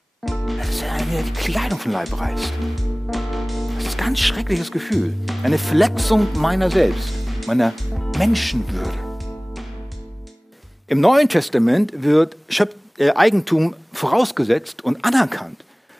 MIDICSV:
0, 0, Header, 1, 4, 480
1, 0, Start_track
1, 0, Tempo, 714286
1, 186, Time_signature, 4, 2, 24, 8
1, 8944, End_track
2, 0, Start_track
2, 0, Title_t, "Tine electric piano"
2, 0, Program_c, 0, 4
2, 154, Note_on_c, 0, 58, 89
2, 174, Note_on_c, 0, 62, 84
2, 192, Note_on_c, 0, 65, 80
2, 213, Note_on_c, 0, 69, 101
2, 306, Control_c, 0, 64, 127
2, 1465, Note_off_c, 0, 58, 0
2, 1475, Note_off_c, 0, 62, 0
2, 1480, Note_on_c, 0, 58, 81
2, 1484, Note_off_c, 0, 65, 0
2, 1495, Note_off_c, 0, 69, 0
2, 1500, Note_on_c, 0, 62, 69
2, 1521, Note_on_c, 0, 65, 74
2, 1543, Note_on_c, 0, 69, 81
2, 2063, Note_off_c, 0, 58, 0
2, 2073, Note_off_c, 0, 62, 0
2, 2074, Note_on_c, 0, 58, 87
2, 2083, Note_off_c, 0, 65, 0
2, 2094, Note_off_c, 0, 69, 0
2, 2096, Note_on_c, 0, 62, 77
2, 2115, Note_on_c, 0, 65, 77
2, 2135, Note_on_c, 0, 69, 95
2, 3743, Note_off_c, 0, 58, 0
2, 3753, Note_off_c, 0, 62, 0
2, 3763, Note_off_c, 0, 65, 0
2, 3773, Note_off_c, 0, 69, 0
2, 3773, Note_on_c, 0, 58, 79
2, 3785, Note_on_c, 0, 62, 74
2, 3792, Note_on_c, 0, 65, 74
2, 3805, Note_on_c, 0, 70, 82
2, 3992, Note_off_c, 0, 58, 0
2, 3998, Note_off_c, 0, 62, 0
2, 3999, Note_on_c, 0, 57, 97
2, 4001, Note_off_c, 0, 65, 0
2, 4008, Note_off_c, 0, 70, 0
2, 4018, Note_on_c, 0, 60, 82
2, 4036, Control_c, 0, 64, 0
2, 4037, Note_on_c, 0, 64, 84
2, 4058, Note_on_c, 0, 69, 105
2, 4164, Control_c, 0, 64, 127
2, 5308, Note_off_c, 0, 57, 0
2, 5317, Note_off_c, 0, 60, 0
2, 5321, Note_on_c, 0, 57, 82
2, 5327, Note_off_c, 0, 64, 0
2, 5337, Note_off_c, 0, 69, 0
2, 5340, Note_on_c, 0, 60, 71
2, 5361, Note_on_c, 0, 64, 73
2, 5381, Note_on_c, 0, 69, 84
2, 5903, Note_off_c, 0, 57, 0
2, 5913, Note_off_c, 0, 60, 0
2, 5915, Note_on_c, 0, 57, 84
2, 5923, Note_off_c, 0, 64, 0
2, 5933, Note_off_c, 0, 69, 0
2, 5934, Note_on_c, 0, 60, 81
2, 5954, Note_on_c, 0, 64, 80
2, 5975, Note_on_c, 0, 69, 93
2, 7471, Note_off_c, 0, 57, 0
2, 7480, Note_off_c, 0, 60, 0
2, 7490, Note_off_c, 0, 64, 0
2, 7498, Note_on_c, 0, 57, 80
2, 7501, Note_off_c, 0, 69, 0
2, 7507, Note_on_c, 0, 60, 78
2, 7516, Note_on_c, 0, 64, 72
2, 7527, Note_on_c, 0, 72, 90
2, 7832, Note_off_c, 0, 57, 0
2, 7836, Note_off_c, 0, 60, 0
2, 7841, Note_off_c, 0, 64, 0
2, 7846, Note_off_c, 0, 72, 0
2, 7875, Control_c, 0, 64, 0
2, 8944, End_track
3, 0, Start_track
3, 0, Title_t, "Sub bass"
3, 0, Program_c, 1, 38
3, 191, Note_on_c, 1, 31, 91
3, 1126, Note_off_c, 1, 31, 0
3, 1395, Note_on_c, 1, 29, 101
3, 1603, Note_off_c, 1, 29, 0
3, 1636, Note_on_c, 1, 38, 80
3, 1843, Note_off_c, 1, 38, 0
3, 1870, Note_on_c, 1, 31, 103
3, 2080, Note_off_c, 1, 31, 0
3, 2112, Note_on_c, 1, 31, 91
3, 3047, Note_off_c, 1, 31, 0
3, 3311, Note_on_c, 1, 43, 89
3, 4007, Note_off_c, 1, 43, 0
3, 4028, Note_on_c, 1, 31, 95
3, 4965, Note_off_c, 1, 31, 0
3, 5234, Note_on_c, 1, 31, 100
3, 5442, Note_off_c, 1, 31, 0
3, 5472, Note_on_c, 1, 38, 84
3, 5682, Note_off_c, 1, 38, 0
3, 5711, Note_on_c, 1, 31, 102
3, 5921, Note_off_c, 1, 31, 0
3, 5948, Note_on_c, 1, 31, 99
3, 6885, Note_off_c, 1, 31, 0
3, 7144, Note_on_c, 1, 43, 87
3, 7843, Note_off_c, 1, 43, 0
3, 8944, End_track
4, 0, Start_track
4, 0, Title_t, "Drums"
4, 186, Note_on_c, 9, 36, 99
4, 186, Note_on_c, 9, 42, 80
4, 253, Note_off_c, 9, 36, 0
4, 253, Note_off_c, 9, 42, 0
4, 322, Note_on_c, 9, 38, 41
4, 389, Note_off_c, 9, 38, 0
4, 426, Note_on_c, 9, 36, 88
4, 426, Note_on_c, 9, 42, 61
4, 493, Note_off_c, 9, 36, 0
4, 493, Note_off_c, 9, 42, 0
4, 665, Note_on_c, 9, 42, 77
4, 672, Note_on_c, 9, 38, 102
4, 732, Note_off_c, 9, 42, 0
4, 740, Note_off_c, 9, 38, 0
4, 798, Note_on_c, 9, 38, 56
4, 866, Note_off_c, 9, 38, 0
4, 906, Note_on_c, 9, 46, 74
4, 973, Note_off_c, 9, 46, 0
4, 1039, Note_on_c, 9, 38, 36
4, 1106, Note_off_c, 9, 38, 0
4, 1146, Note_on_c, 9, 42, 80
4, 1213, Note_off_c, 9, 42, 0
4, 1277, Note_on_c, 9, 38, 36
4, 1344, Note_off_c, 9, 38, 0
4, 1385, Note_on_c, 9, 42, 65
4, 1452, Note_off_c, 9, 42, 0
4, 1511, Note_on_c, 9, 36, 83
4, 1578, Note_off_c, 9, 36, 0
4, 1626, Note_on_c, 9, 42, 80
4, 1633, Note_on_c, 9, 38, 107
4, 1693, Note_off_c, 9, 42, 0
4, 1701, Note_off_c, 9, 38, 0
4, 1759, Note_on_c, 9, 38, 46
4, 1826, Note_off_c, 9, 38, 0
4, 1865, Note_on_c, 9, 36, 75
4, 1866, Note_on_c, 9, 42, 55
4, 1933, Note_off_c, 9, 36, 0
4, 1933, Note_off_c, 9, 42, 0
4, 2105, Note_on_c, 9, 42, 74
4, 2113, Note_on_c, 9, 38, 92
4, 2173, Note_off_c, 9, 42, 0
4, 2180, Note_off_c, 9, 38, 0
4, 2237, Note_on_c, 9, 38, 49
4, 2305, Note_off_c, 9, 38, 0
4, 2345, Note_on_c, 9, 46, 66
4, 2412, Note_off_c, 9, 46, 0
4, 2480, Note_on_c, 9, 38, 31
4, 2547, Note_off_c, 9, 38, 0
4, 2586, Note_on_c, 9, 42, 81
4, 2594, Note_on_c, 9, 38, 107
4, 2653, Note_off_c, 9, 42, 0
4, 2661, Note_off_c, 9, 38, 0
4, 2826, Note_on_c, 9, 36, 91
4, 2827, Note_on_c, 9, 42, 64
4, 2893, Note_off_c, 9, 36, 0
4, 2894, Note_off_c, 9, 42, 0
4, 3066, Note_on_c, 9, 42, 88
4, 3134, Note_off_c, 9, 42, 0
4, 3307, Note_on_c, 9, 42, 62
4, 3375, Note_off_c, 9, 42, 0
4, 3547, Note_on_c, 9, 42, 80
4, 3554, Note_on_c, 9, 38, 107
4, 3614, Note_off_c, 9, 42, 0
4, 3622, Note_off_c, 9, 38, 0
4, 3679, Note_on_c, 9, 38, 55
4, 3747, Note_off_c, 9, 38, 0
4, 3786, Note_on_c, 9, 42, 66
4, 3853, Note_off_c, 9, 42, 0
4, 4026, Note_on_c, 9, 36, 109
4, 4028, Note_on_c, 9, 42, 79
4, 4093, Note_off_c, 9, 36, 0
4, 4095, Note_off_c, 9, 42, 0
4, 4160, Note_on_c, 9, 38, 41
4, 4227, Note_off_c, 9, 38, 0
4, 4266, Note_on_c, 9, 36, 89
4, 4267, Note_on_c, 9, 42, 65
4, 4333, Note_off_c, 9, 36, 0
4, 4334, Note_off_c, 9, 42, 0
4, 4509, Note_on_c, 9, 42, 81
4, 4516, Note_on_c, 9, 38, 101
4, 4576, Note_off_c, 9, 42, 0
4, 4583, Note_off_c, 9, 38, 0
4, 4642, Note_on_c, 9, 38, 55
4, 4709, Note_off_c, 9, 38, 0
4, 4750, Note_on_c, 9, 46, 80
4, 4817, Note_off_c, 9, 46, 0
4, 4884, Note_on_c, 9, 38, 37
4, 4951, Note_off_c, 9, 38, 0
4, 4990, Note_on_c, 9, 42, 86
4, 5058, Note_off_c, 9, 42, 0
4, 5122, Note_on_c, 9, 38, 38
4, 5189, Note_off_c, 9, 38, 0
4, 5228, Note_on_c, 9, 42, 70
4, 5296, Note_off_c, 9, 42, 0
4, 5352, Note_on_c, 9, 36, 90
4, 5419, Note_off_c, 9, 36, 0
4, 5468, Note_on_c, 9, 42, 80
4, 5476, Note_on_c, 9, 38, 109
4, 5536, Note_off_c, 9, 42, 0
4, 5543, Note_off_c, 9, 38, 0
4, 5599, Note_on_c, 9, 38, 51
4, 5667, Note_off_c, 9, 38, 0
4, 5708, Note_on_c, 9, 42, 65
4, 5775, Note_off_c, 9, 42, 0
4, 5831, Note_on_c, 9, 36, 90
4, 5898, Note_off_c, 9, 36, 0
4, 5945, Note_on_c, 9, 36, 107
4, 5945, Note_on_c, 9, 42, 82
4, 6012, Note_off_c, 9, 36, 0
4, 6012, Note_off_c, 9, 42, 0
4, 6185, Note_on_c, 9, 36, 85
4, 6185, Note_on_c, 9, 42, 62
4, 6252, Note_off_c, 9, 36, 0
4, 6252, Note_off_c, 9, 42, 0
4, 6424, Note_on_c, 9, 42, 78
4, 6431, Note_on_c, 9, 38, 115
4, 6491, Note_off_c, 9, 42, 0
4, 6498, Note_off_c, 9, 38, 0
4, 6664, Note_on_c, 9, 36, 86
4, 6664, Note_on_c, 9, 42, 69
4, 6731, Note_off_c, 9, 36, 0
4, 6731, Note_off_c, 9, 42, 0
4, 6902, Note_on_c, 9, 42, 84
4, 6969, Note_off_c, 9, 42, 0
4, 7141, Note_on_c, 9, 42, 62
4, 7143, Note_on_c, 9, 36, 84
4, 7208, Note_off_c, 9, 42, 0
4, 7210, Note_off_c, 9, 36, 0
4, 7378, Note_on_c, 9, 42, 85
4, 7386, Note_on_c, 9, 38, 106
4, 7446, Note_off_c, 9, 42, 0
4, 7453, Note_off_c, 9, 38, 0
4, 7513, Note_on_c, 9, 38, 58
4, 7581, Note_off_c, 9, 38, 0
4, 7618, Note_on_c, 9, 42, 69
4, 7686, Note_off_c, 9, 42, 0
4, 8944, End_track
0, 0, End_of_file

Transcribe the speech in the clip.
Es ist, wenn mir die Kleidung von Leib reißt. Das ist ein ganz schreckliches Gefühl. Eine Verletzung meiner selbst, meiner Menschenwürde. Im Neuen Testament wird äh, Eigentum vorausgesetzt und anerkannt.